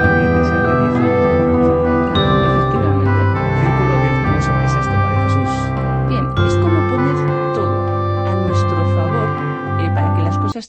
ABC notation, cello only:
X:1
M:7/8
L:1/8
Q:1/4=100
K:Gmix
V:1 name="Cello" clef=bass
E,,2 B,,2 E,,3 | C,,2 G,,2 C,,3 | C,,2 G,,2 C,,3 | G,,2 D,2 G,,3 |
G,,2 D,2 G,,3 |]